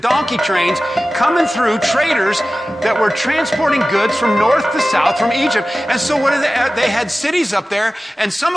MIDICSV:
0, 0, Header, 1, 5, 480
1, 0, Start_track
1, 0, Tempo, 283822
1, 174, Time_signature, 12, 3, 24, 8
1, 7852, Tempo, 273723
1, 11212, Tempo, 265369
1, 14615, End_track
2, 0, Start_track
2, 0, Title_t, "Harp"
2, 0, Program_c, 0, 46
2, 176, Note_on_c, 0, 74, 78
2, 923, Note_on_c, 0, 72, 79
2, 1637, Note_on_c, 0, 77, 96
2, 2343, Note_off_c, 0, 77, 0
2, 2350, Note_on_c, 0, 77, 86
2, 3088, Note_off_c, 0, 74, 0
2, 3095, Note_on_c, 0, 74, 75
2, 3809, Note_off_c, 0, 72, 0
2, 3816, Note_on_c, 0, 72, 65
2, 5165, Note_off_c, 0, 77, 0
2, 6212, Note_off_c, 0, 74, 0
2, 6219, Note_on_c, 0, 74, 69
2, 6440, Note_off_c, 0, 74, 0
2, 6447, Note_on_c, 0, 74, 68
2, 6676, Note_off_c, 0, 72, 0
2, 6682, Note_on_c, 0, 72, 76
2, 7169, Note_off_c, 0, 72, 0
2, 7176, Note_on_c, 0, 72, 75
2, 7378, Note_off_c, 0, 74, 0
2, 7384, Note_on_c, 0, 74, 83
2, 8097, Note_off_c, 0, 72, 0
2, 8104, Note_on_c, 0, 72, 80
2, 8577, Note_on_c, 0, 77, 105
2, 8796, Note_off_c, 0, 77, 0
2, 8803, Note_on_c, 0, 77, 85
2, 9483, Note_off_c, 0, 77, 0
2, 10606, Note_off_c, 0, 74, 0
2, 11587, Note_off_c, 0, 72, 0
2, 14615, End_track
3, 0, Start_track
3, 0, Title_t, "Bombo"
3, 175, Note_on_c, 9, 43, 85
3, 344, Note_off_c, 9, 43, 0
3, 422, Note_on_c, 9, 37, 30
3, 591, Note_off_c, 9, 37, 0
3, 655, Note_on_c, 9, 37, 91
3, 824, Note_off_c, 9, 37, 0
3, 1378, Note_on_c, 9, 37, 69
3, 1548, Note_off_c, 9, 37, 0
3, 1616, Note_on_c, 9, 43, 76
3, 1785, Note_off_c, 9, 43, 0
3, 1871, Note_on_c, 9, 37, 25
3, 2040, Note_off_c, 9, 37, 0
3, 2107, Note_on_c, 9, 37, 74
3, 2276, Note_off_c, 9, 37, 0
3, 2835, Note_on_c, 9, 37, 59
3, 3004, Note_off_c, 9, 37, 0
3, 3075, Note_on_c, 9, 43, 78
3, 3244, Note_off_c, 9, 43, 0
3, 3333, Note_on_c, 9, 37, 25
3, 3502, Note_off_c, 9, 37, 0
3, 3557, Note_on_c, 9, 37, 80
3, 3726, Note_off_c, 9, 37, 0
3, 4279, Note_on_c, 9, 37, 66
3, 4448, Note_off_c, 9, 37, 0
3, 4525, Note_on_c, 9, 43, 78
3, 4694, Note_off_c, 9, 43, 0
3, 4769, Note_on_c, 9, 37, 25
3, 4938, Note_off_c, 9, 37, 0
3, 5002, Note_on_c, 9, 37, 76
3, 5171, Note_off_c, 9, 37, 0
3, 5723, Note_on_c, 9, 37, 67
3, 5892, Note_off_c, 9, 37, 0
3, 5958, Note_on_c, 9, 43, 91
3, 6127, Note_off_c, 9, 43, 0
3, 6206, Note_on_c, 9, 37, 29
3, 6375, Note_off_c, 9, 37, 0
3, 6448, Note_on_c, 9, 37, 96
3, 6617, Note_off_c, 9, 37, 0
3, 7152, Note_on_c, 9, 37, 68
3, 7321, Note_off_c, 9, 37, 0
3, 7383, Note_on_c, 9, 43, 80
3, 7553, Note_off_c, 9, 43, 0
3, 7636, Note_on_c, 9, 37, 26
3, 7805, Note_off_c, 9, 37, 0
3, 7855, Note_on_c, 9, 37, 88
3, 8030, Note_off_c, 9, 37, 0
3, 8578, Note_on_c, 9, 37, 63
3, 8753, Note_off_c, 9, 37, 0
3, 8815, Note_on_c, 9, 43, 83
3, 8990, Note_off_c, 9, 43, 0
3, 9300, Note_on_c, 9, 37, 87
3, 9475, Note_off_c, 9, 37, 0
3, 10027, Note_on_c, 9, 37, 62
3, 10203, Note_off_c, 9, 37, 0
3, 10258, Note_on_c, 9, 43, 79
3, 10433, Note_off_c, 9, 43, 0
3, 10737, Note_on_c, 9, 37, 74
3, 10912, Note_off_c, 9, 37, 0
3, 11219, Note_on_c, 9, 37, 21
3, 11400, Note_off_c, 9, 37, 0
3, 11454, Note_on_c, 9, 37, 54
3, 11635, Note_off_c, 9, 37, 0
3, 11687, Note_on_c, 9, 43, 71
3, 11868, Note_off_c, 9, 43, 0
3, 14615, End_track
4, 0, Start_track
4, 0, Title_t, "Djembe"
4, 176, Note_on_c, 9, 64, 68
4, 345, Note_off_c, 9, 64, 0
4, 430, Note_on_c, 9, 62, 21
4, 430, Note_on_c, 9, 63, 55
4, 599, Note_off_c, 9, 62, 0
4, 599, Note_off_c, 9, 63, 0
4, 1155, Note_on_c, 9, 62, 63
4, 1155, Note_on_c, 9, 63, 59
4, 1324, Note_off_c, 9, 62, 0
4, 1324, Note_off_c, 9, 63, 0
4, 1397, Note_on_c, 9, 62, 20
4, 1566, Note_off_c, 9, 62, 0
4, 1643, Note_on_c, 9, 64, 61
4, 1812, Note_off_c, 9, 64, 0
4, 1890, Note_on_c, 9, 63, 50
4, 2059, Note_off_c, 9, 63, 0
4, 2611, Note_on_c, 9, 62, 65
4, 2611, Note_on_c, 9, 63, 61
4, 2780, Note_off_c, 9, 62, 0
4, 2780, Note_off_c, 9, 63, 0
4, 3090, Note_on_c, 9, 64, 57
4, 3259, Note_off_c, 9, 64, 0
4, 3327, Note_on_c, 9, 62, 20
4, 3327, Note_on_c, 9, 63, 47
4, 3496, Note_off_c, 9, 62, 0
4, 3496, Note_off_c, 9, 63, 0
4, 4059, Note_on_c, 9, 62, 58
4, 4059, Note_on_c, 9, 63, 60
4, 4228, Note_off_c, 9, 62, 0
4, 4228, Note_off_c, 9, 63, 0
4, 4299, Note_on_c, 9, 62, 18
4, 4468, Note_off_c, 9, 62, 0
4, 4535, Note_on_c, 9, 64, 59
4, 4704, Note_off_c, 9, 64, 0
4, 4782, Note_on_c, 9, 63, 51
4, 4951, Note_off_c, 9, 63, 0
4, 5487, Note_on_c, 9, 62, 64
4, 5487, Note_on_c, 9, 63, 64
4, 5656, Note_off_c, 9, 62, 0
4, 5656, Note_off_c, 9, 63, 0
4, 5964, Note_on_c, 9, 64, 66
4, 6133, Note_off_c, 9, 64, 0
4, 6208, Note_on_c, 9, 62, 21
4, 6208, Note_on_c, 9, 63, 52
4, 6377, Note_off_c, 9, 62, 0
4, 6377, Note_off_c, 9, 63, 0
4, 6914, Note_on_c, 9, 62, 65
4, 6914, Note_on_c, 9, 63, 65
4, 7083, Note_off_c, 9, 62, 0
4, 7083, Note_off_c, 9, 63, 0
4, 7162, Note_on_c, 9, 62, 21
4, 7331, Note_off_c, 9, 62, 0
4, 7389, Note_on_c, 9, 64, 66
4, 7558, Note_off_c, 9, 64, 0
4, 8352, Note_on_c, 9, 62, 67
4, 8352, Note_on_c, 9, 63, 67
4, 8527, Note_off_c, 9, 62, 0
4, 8527, Note_off_c, 9, 63, 0
4, 8835, Note_on_c, 9, 62, 20
4, 8835, Note_on_c, 9, 64, 70
4, 9011, Note_off_c, 9, 62, 0
4, 9011, Note_off_c, 9, 64, 0
4, 9065, Note_on_c, 9, 63, 59
4, 9241, Note_off_c, 9, 63, 0
4, 9787, Note_on_c, 9, 62, 69
4, 9787, Note_on_c, 9, 63, 65
4, 9962, Note_off_c, 9, 62, 0
4, 9962, Note_off_c, 9, 63, 0
4, 10261, Note_on_c, 9, 64, 62
4, 10437, Note_off_c, 9, 64, 0
4, 10498, Note_on_c, 9, 63, 51
4, 10673, Note_off_c, 9, 63, 0
4, 10971, Note_on_c, 9, 62, 23
4, 11147, Note_off_c, 9, 62, 0
4, 11213, Note_on_c, 9, 62, 72
4, 11213, Note_on_c, 9, 63, 66
4, 11394, Note_off_c, 9, 62, 0
4, 11394, Note_off_c, 9, 63, 0
4, 11708, Note_on_c, 9, 64, 72
4, 11889, Note_off_c, 9, 64, 0
4, 14615, End_track
5, 0, Start_track
5, 0, Title_t, "Drums"
5, 179, Note_on_c, 9, 56, 59
5, 348, Note_off_c, 9, 56, 0
5, 664, Note_on_c, 9, 56, 50
5, 833, Note_off_c, 9, 56, 0
5, 1157, Note_on_c, 9, 56, 45
5, 1327, Note_off_c, 9, 56, 0
5, 1882, Note_on_c, 9, 56, 43
5, 2051, Note_off_c, 9, 56, 0
5, 2364, Note_on_c, 9, 56, 46
5, 2533, Note_off_c, 9, 56, 0
5, 3081, Note_on_c, 9, 56, 59
5, 3250, Note_off_c, 9, 56, 0
5, 3568, Note_on_c, 9, 56, 48
5, 3737, Note_off_c, 9, 56, 0
5, 4042, Note_on_c, 9, 56, 45
5, 4211, Note_off_c, 9, 56, 0
5, 4772, Note_on_c, 9, 56, 46
5, 4941, Note_off_c, 9, 56, 0
5, 5247, Note_on_c, 9, 56, 44
5, 5416, Note_off_c, 9, 56, 0
5, 5960, Note_on_c, 9, 56, 56
5, 6129, Note_off_c, 9, 56, 0
5, 6441, Note_on_c, 9, 56, 47
5, 6610, Note_off_c, 9, 56, 0
5, 6922, Note_on_c, 9, 56, 47
5, 7091, Note_off_c, 9, 56, 0
5, 7632, Note_on_c, 9, 56, 43
5, 7801, Note_off_c, 9, 56, 0
5, 8106, Note_on_c, 9, 56, 46
5, 8282, Note_off_c, 9, 56, 0
5, 8829, Note_on_c, 9, 56, 58
5, 9005, Note_off_c, 9, 56, 0
5, 9790, Note_on_c, 9, 56, 43
5, 9966, Note_off_c, 9, 56, 0
5, 10510, Note_on_c, 9, 56, 42
5, 10685, Note_off_c, 9, 56, 0
5, 10982, Note_on_c, 9, 56, 40
5, 11157, Note_off_c, 9, 56, 0
5, 11702, Note_on_c, 9, 56, 69
5, 11883, Note_off_c, 9, 56, 0
5, 14615, End_track
0, 0, End_of_file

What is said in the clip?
donkey trains, coming through traders that were transporting goods from north to south from Egypt. And so what they, they had cities up there and some